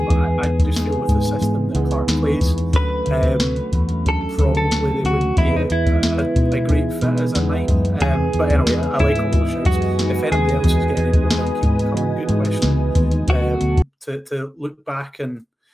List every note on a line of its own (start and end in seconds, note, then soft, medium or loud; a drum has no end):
0.00 0.09 E3 medium
0.00 0.09 B3 medium
0.00 0.10 D#4 medium
0.00 1.71 G#4 medium
0.00 0.11 B4 medium
0.09 0.36 E2 medium
0.09 1.00 E3 medium
0.09 0.59 E3 medium
0.09 0.59 G#3 medium
0.09 1.00 B3 medium
0.09 0.59 B3 medium
0.09 1.01 D#4 medium
0.09 0.57 D#4 medium
0.09 1.01 B4 medium
0.09 kick medium
0.09 closed hi-hat medium
0.42 0.95 E2 medium
0.42 closed hi-hat medium
0.59 0.75 G#3 soft
0.59 0.76 B3 soft
0.59 0.76 D#4 medium
0.59 kick medium
0.59 closed hi-hat soft
0.75 1.07 E3 medium
0.75 1.08 G#3 medium
0.75 1.09 B3 medium
0.75 1.10 D#4 medium
0.75 snare loud
0.75 closed hi-hat medium
0.92 closed hi-hat soft
1.09 1.35 G#2 medium
1.09 1.25 E3 medium
1.09 1.26 G#3 medium
1.09 1.25 B3 medium
1.09 1.24 D#4 medium
1.09 kick medium
1.09 closed hi-hat medium
1.25 1.73 G#3 medium
1.25 1.74 B3 medium
1.25 1.74 D#4 medium
1.25 closed hi-hat soft
1.41 1.68 G#2 medium
1.41 1.64 E3 medium
1.41 1.65 B3 medium
1.41 1.65 D#4 medium
1.41 1.65 G#4 medium
1.41 closed hi-hat medium
1.74 2.01 C#2 medium
1.74 2.07 E3 medium
1.74 2.06 G#3 medium
1.74 2.43 B3 medium
1.74 2.07 B3 medium
1.74 2.43 D#4 medium
1.74 2.07 D#4 medium
1.74 2.42 E4 medium
1.74 2.43 G#4 medium
1.74 1.90 F#5 medium
1.74 closed hi-hat medium
1.91 2.07 G#5 medium
1.91 closed hi-hat medium
2.07 2.34 D#2 medium
2.07 2.39 G#3 medium
2.07 2.40 B3 medium
2.07 2.41 D#4 medium
2.07 2.23 B5 medium
2.07 snare loud
2.07 closed hi-hat medium
2.25 2.70 C#6 medium
2.39 2.74 E2 medium
2.39 2.56 E3 medium
2.39 2.57 G#3 medium
2.39 2.56 B3 medium
2.39 2.55 D#4 medium
2.39 kick medium
2.39 closed hi-hat medium
2.56 2.73 G#3 soft
2.56 2.73 B3 soft
2.56 2.73 D#4 soft
2.56 closed hi-hat medium
2.72 3.00 D2 medium
2.72 3.22 D3 medium
2.72 3.64 F#3 medium
2.72 3.23 A3 medium
2.72 3.22 C#4 medium
2.72 3.65 C#4 medium
2.72 3.65 D4 medium
2.72 3.21 F#4 medium
2.72 4.08 B4 loud
2.72 kick loud
2.72 closed hi-hat medium
2.77 3.66 A4 medium
3.06 3.59 D2 medium
3.06 closed hi-hat medium
3.22 3.38 A3 soft
3.22 3.39 C#4 soft
3.22 3.39 F#4 medium
3.22 kick medium
3.22 closed hi-hat soft
3.39 3.70 D3 medium
3.39 3.72 A3 medium
3.39 3.72 C#4 medium
3.39 3.73 F#4 medium
3.39 snare loud
3.39 closed hi-hat medium
3.56 closed hi-hat soft
3.72 4.25 E2 medium
3.72 3.89 D3 medium
3.72 3.89 A3 medium
3.72 3.88 C#4 medium
3.72 3.87 F#4 medium
3.72 kick medium
3.72 closed hi-hat medium
3.88 4.37 A3 soft
3.88 4.38 C#4 medium
3.88 4.38 F#4 medium
3.88 closed hi-hat soft
4.05 4.28 F#3 medium
4.05 4.28 C#4 medium
4.05 4.29 D4 medium
4.05 4.29 A4 medium
4.05 4.56 A4 medium
4.05 kick medium
4.05 closed hi-hat medium
4.37 4.91 D2 loud
4.37 4.69 D3 medium
4.37 4.45 F3 medium
4.37 4.70 A3 medium
4.37 4.71 C#4 medium
4.37 5.07 C#4 medium
4.37 5.07 D4 medium
4.37 4.71 F#4 medium
4.37 5.07 B4 medium
4.37 kick medium
4.37 closed hi-hat medium
4.45 5.09 F#3 medium
4.55 5.05 A4 loud
4.55 closed hi-hat soft
4.70 5.02 D3 medium
4.70 5.03 A3 medium
4.70 5.04 C#4 medium
4.70 5.04 F#4 medium
4.70 snare medium
4.70 closed hi-hat medium
5.03 5.30 D2 medium
5.03 5.20 D3 medium
5.03 5.21 A3 medium
5.03 5.20 C#4 medium
5.03 5.19 F#4 medium
5.03 5.38 F#4 medium
5.03 closed hi-hat medium
5.21 5.37 A3 soft
5.21 5.37 C#4 soft
5.21 closed hi-hat soft
5.36 5.64 E2 medium
5.36 6.27 E3 medium
5.36 5.86 E3 medium
5.36 5.87 G#3 medium
5.36 6.28 B3 medium
5.36 5.86 B3 medium
5.36 5.85 D#4 medium
5.36 5.55 E4 medium
5.36 5.45 F#4 medium
5.36 6.28 D#5 medium
5.36 kick medium
5.36 closed hi-hat medium
5.45 6.32 G#4 medium
5.56 5.61 D#4 medium
5.70 6.23 E2 loud
5.70 6.99 E4 medium
5.70 closed hi-hat medium
5.86 6.02 G#3 soft
5.86 6.02 B3 soft
5.86 6.03 D#4 soft
5.86 kick medium
5.86 closed hi-hat soft
6.03 6.34 E3 medium
6.03 6.35 G#3 medium
6.03 6.36 B3 medium
6.03 snare loud
6.03 closed hi-hat medium
6.19 closed hi-hat soft
6.36 6.89 B2 medium
6.36 6.52 E3 medium
6.36 6.53 G#3 medium
6.36 6.53 B3 medium
6.36 6.54 D#4 medium
6.36 kick medium
6.36 closed hi-hat medium
6.52 7.02 G#3 soft
6.52 7.03 B3 medium
6.52 closed hi-hat soft
6.68 6.91 E3 medium
6.68 6.91 B3 medium
6.68 6.92 D#4 medium
6.68 6.92 G#4 medium
6.68 kick medium
6.68 closed hi-hat medium
7.01 7.29 B2 medium
7.01 7.70 E3 medium
7.01 7.33 E3 medium
7.01 7.34 G#3 medium
7.01 7.70 B3 medium
7.01 7.35 B3 medium
7.01 7.70 D#4 medium
7.01 7.35 D#4 medium
7.01 7.71 G#4 medium
7.01 7.18 B5 medium
7.01 closed hi-hat medium
7.18 7.34 G#5 medium
7.18 closed hi-hat medium
7.35 7.62 E2 medium
7.35 7.67 E3 medium
7.35 7.68 G#3 medium
7.35 7.68 B3 medium
7.35 7.69 D#4 medium
7.35 7.50 F#5 medium
7.35 snare loud
7.35 closed hi-hat medium
7.51 7.67 E5 medium
7.68 7.95 F#2 medium
7.68 7.84 E3 medium
7.68 7.85 G#3 medium
7.68 7.85 B3 medium
7.68 7.83 D#4 medium
7.68 7.99 D#5 medium
7.68 kick medium
7.68 closed hi-hat medium
7.85 8.00 G#3 soft
7.85 8.01 B3 soft
7.85 8.01 D#4 medium
7.85 closed hi-hat soft
8.00 8.27 E2 medium
8.00 8.91 E3 medium
8.00 8.50 E3 medium
8.00 8.51 G#3 medium
8.00 8.92 B3 medium
8.00 8.51 B3 medium
8.00 8.92 D#4 medium
8.00 8.49 D#4 medium
8.00 8.96 G#4 loud
8.00 13.24 B4 medium
8.00 13.24 D#5 medium
8.00 13.24 G#5 medium
8.00 13.24 D#6 medium
8.00 kick medium
8.00 closed hi-hat medium
8.33 8.87 E2 loud
8.33 closed hi-hat medium
8.50 8.66 G#3 soft
8.50 8.67 B3 soft
8.50 8.67 D#4 medium
8.50 kick medium
8.50 closed hi-hat soft
8.67 8.99 E3 medium
8.67 9.00 G#3 medium
8.67 9.01 B3 medium
8.67 9.01 D#4 medium
8.67 snare loud
8.67 closed hi-hat medium
8.83 closed hi-hat soft
8.99 9.52 G#2 medium
8.99 9.16 E3 medium
8.99 9.17 B3 medium
8.99 9.18 D#4 medium
8.99 9.68 E4 medium
8.99 kick medium
8.99 closed hi-hat medium
9.15 9.65 G#3 soft
9.15 9.66 B3 soft
9.15 closed hi-hat soft
9.31 9.55 E3 medium
9.31 9.55 B3 medium
9.31 9.56 D#4 medium
9.31 9.56 B4 medium
9.31 kick medium
9.31 closed hi-hat medium
9.65 10.18 F#2 loud
9.65 10.33 E3 medium
9.65 9.98 E3 medium
9.65 9.98 G#3 medium
9.65 9.99 B3 medium
9.65 10.34 D#4 medium
9.65 10.00 D#4 medium
9.65 10.28 F#4 medium
9.65 9.73 G4 medium
9.65 kick medium
9.65 closed hi-hat medium
9.74 10.38 G#4 medium
9.82 closed hi-hat soft
9.99 10.30 E3 medium
9.99 10.31 G#3 medium
9.99 10.31 B3 medium
9.99 10.32 D#4 medium
9.99 snare loud
9.99 closed hi-hat loud
10.31 10.58 D#2 medium
10.31 10.48 E3 medium
10.31 10.48 G#3 medium
10.31 10.48 B3 medium
10.31 10.47 D#4 medium
10.31 12.25 G#4 medium
10.31 closed hi-hat medium
10.48 10.64 G#3 soft
10.48 10.65 B3 soft
10.48 10.64 D#4 medium
10.48 closed hi-hat medium
10.63 10.91 E2 medium
10.63 11.54 E3 medium
10.63 11.14 E3 medium
10.63 11.14 G#3 medium
10.63 11.55 B3 medium
10.63 11.14 B3 medium
10.63 11.55 D#4 medium
10.63 11.12 D#4 medium
10.63 11.56 F#4 medium
10.63 kick medium
10.63 closed hi-hat medium
10.97 11.50 E2 medium
10.97 closed hi-hat medium
11.13 11.29 G#3 soft
11.13 11.30 B3 soft
11.13 11.30 D#4 medium
11.13 kick medium
11.13 closed hi-hat soft
11.30 11.62 E3 medium
11.30 11.63 G#3 medium
11.30 11.64 B3 loud
11.30 11.64 D#4 loud
11.30 snare loud
11.30 closed hi-hat medium
11.47 closed hi-hat soft
11.63 12.16 G#2 medium
11.63 11.80 E3 medium
11.63 11.80 G#3 medium
11.63 11.80 B3 medium
11.63 11.78 D#4 medium
11.63 kick medium
11.63 closed hi-hat medium
11.79 12.28 G#3 medium
11.79 12.29 B3 medium
11.79 12.29 D#4 medium
11.79 closed hi-hat soft
11.95 12.18 E3 medium
11.95 12.18 B3 medium
11.95 12.19 D#4 medium
11.95 12.19 F#4 medium
11.95 closed hi-hat medium
12.27 12.56 G#2 medium
12.27 12.96 E3 medium
12.27 12.60 E3 medium
12.27 12.61 G#3 medium
12.27 12.96 B3 medium
12.27 12.61 B3 medium
12.27 12.97 D#4 medium
12.27 12.62 D#4 medium
12.27 12.97 G#4 medium
12.27 closed hi-hat medium
12.45 closed hi-hat medium
12.61 12.89 C#2 medium
12.61 12.94 E3 medium
12.61 12.95 G#3 medium
12.61 12.95 B3 medium
12.61 12.96 D#4 medium
12.61 snare loud
12.61 closed hi-hat medium
12.95 13.21 D#2 medium
12.95 13.11 E3 medium
12.95 13.12 G#3 medium
12.95 13.11 B3 medium
12.95 13.10 D#4 medium
12.95 kick medium
12.95 closed hi-hat medium
13.11 13.28 G#3 soft
13.11 13.28 B3 soft
13.11 13.28 D#4 medium
13.11 closed hi-hat soft
13.27 13.54 D2 loud
13.27 13.77 D3 medium
13.27 13.82 F#3 medium
13.27 13.78 F#3 medium
13.27 13.78 A3 medium
13.27 13.82 C#4 medium
13.27 13.77 C#4 medium
13.27 13.82 D4 medium
13.27 13.82 F#4 loud
13.27 13.82 A4 medium
13.27 13.82 F#5 medium
13.27 13.82 A5 medium
13.27 kick loud
13.27 closed hi-hat medium
13.61 13.82 D2 loud
13.61 closed hi-hat medium
13.77 13.82 A3 medium
13.77 13.82 C#4 medium
13.77 kick medium
13.77 closed hi-hat soft